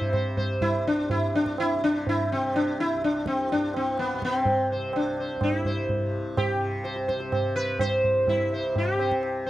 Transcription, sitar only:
0.00 0.61 E4 medium
0.00 0.11 C5 soft
0.13 0.35 C5 soft
0.37 0.59 C5 soft
0.62 0.86 E4 medium
0.87 1.10 D4 medium
1.11 1.35 E4 medium
1.35 1.59 D4 medium
1.60 1.83 E4 medium
1.84 2.05 D4 medium
2.09 2.32 E4 medium
2.32 2.55 C4 medium
2.56 2.79 D4 medium
2.80 3.04 E4 medium
3.04 3.27 D4 medium
3.27 3.51 C4 medium
3.52 3.76 D4 medium
3.76 3.99 C4 medium
3.99 4.23 B3 medium
4.25 4.36 B3 medium
4.36 4.68 C4 medium
4.72 4.93 C5 soft
4.96 5.44 D4 medium
5.20 5.41 C5 soft
5.43 5.58 D#4 medium
5.58 6.38 E4 medium
5.66 5.88 C5 soft
6.38 7.05 G4 medium
6.84 7.07 C5 soft
7.08 7.31 C5 soft
7.32 7.55 C5 soft
7.56 7.80 B4 medium
7.81 8.30 C5 medium
8.29 8.78 E4 medium
8.54 8.75 C5 soft
8.78 9.44 G4 medium
9.00 9.22 C5 soft

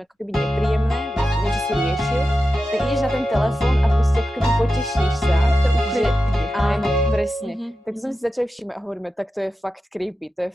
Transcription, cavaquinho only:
0.34 0.64 F4 medium
0.34 0.64 G#4 medium
0.34 0.63 C#5 medium
0.34 0.62 F5 medium
0.64 0.90 G#4 soft
0.64 0.90 C#5 soft
0.64 0.91 F5 soft
0.90 1.17 F4 soft
0.90 1.16 G#4 soft
0.90 1.16 C#5 soft
0.90 1.15 F5 medium
1.16 1.44 F4 soft
1.16 1.45 G#4 soft
1.16 1.45 C#5 soft
1.16 1.45 F5 soft
1.45 1.72 F4 soft
1.45 1.72 G#4 medium
1.45 1.72 C#5 medium
1.45 1.70 F5 medium
1.72 1.97 G#4 soft
1.72 1.98 C#5 soft
1.72 1.99 F5 soft
1.99 2.28 F4 medium
1.99 2.28 G#4 medium
1.99 2.28 C#5 medium
1.99 2.27 F5 medium
2.28 2.53 G#4 soft
2.28 2.54 C#5 soft
2.28 2.53 F5 soft
2.53 2.80 F4 soft
2.53 2.79 G#4 medium
2.53 2.79 C#5 soft
2.53 2.78 F5 soft
2.79 3.07 F4 soft
2.79 3.08 G#4 medium
2.79 3.09 C#5 soft
2.79 3.08 F5 medium
3.08 3.35 F4 soft
3.08 3.35 G#4 medium
3.08 3.35 C#5 medium
3.08 3.34 F5 medium
3.35 3.60 G#4 soft
3.35 3.60 C#5 soft
3.35 3.60 F5 soft
3.61 3.89 F4 medium
3.61 3.89 G#4 medium
3.61 3.89 C#5 medium
3.61 3.89 F5 medium
3.90 4.15 G#4 soft
3.90 4.15 C#5 soft
3.90 4.15 F5 soft
4.14 4.41 F4 medium
4.14 4.41 G#4 medium
4.14 4.40 C#5 medium
4.14 4.40 F5 medium
4.41 4.68 F4 medium
4.41 4.68 G#4 soft
4.41 4.68 C#5 medium
4.41 4.69 F5 medium
4.69 4.95 F4 medium
4.69 4.96 G#4 medium
4.69 4.96 C#5 medium
4.69 4.95 F5 soft
4.97 5.21 G#4 soft
4.97 5.22 C#5 soft
4.97 5.22 F5 soft
5.22 5.50 F4 medium
5.22 5.51 G#4 medium
5.22 5.51 C#5 medium
5.22 5.50 F5 medium
5.51 5.77 G#4 soft
5.51 5.77 C#5 soft
5.51 5.77 F5 soft
5.77 6.03 F4 soft
5.77 6.04 G#4 medium
5.77 6.04 C#5 soft
5.77 6.03 F5 medium
6.04 6.32 F4 soft
6.04 6.32 G#4 medium
6.04 6.33 C#5 soft
6.04 6.33 F5 medium
6.33 6.59 F4 medium
6.33 6.59 G#4 medium
6.33 6.58 C#5 medium
6.33 6.57 F5 medium
6.59 6.83 G#4 soft
6.59 6.84 C#5 soft
6.59 6.84 F5 medium
6.83 7.07 F4 medium
6.83 7.07 G#4 medium
6.83 7.08 C#5 medium
6.83 7.08 F5 medium

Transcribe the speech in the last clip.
ako keby nepríjemné, niečo si riešil, tak ideš na ten telefon a proste ako keby potešíš sa. To že, áno, presne. Mm-hmm. Tak to sme si začali všímať a hovoríme, tak to je fakt creepy, to je